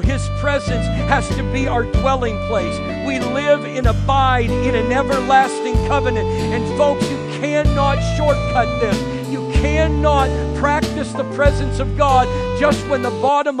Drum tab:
CC |------|------|x-----|------|
RD |------|------|--x-xx|x-x-x-|
SD |----r-|----r-|----r-|----o-|
BD |o-----|o-----|o-----|o-----|

CC |------|------|------|
RD |x-x-xx|x-x-x-|x-x-xx|
SD |----o-|----o-|----o-|
BD |o-----|o-----|o-----|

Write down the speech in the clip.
His presence has to be our dwelling place. We live and abide in an everlasting covenant. And folks, you cannot shortcut this. You cannot practice the presence of God just when the bottom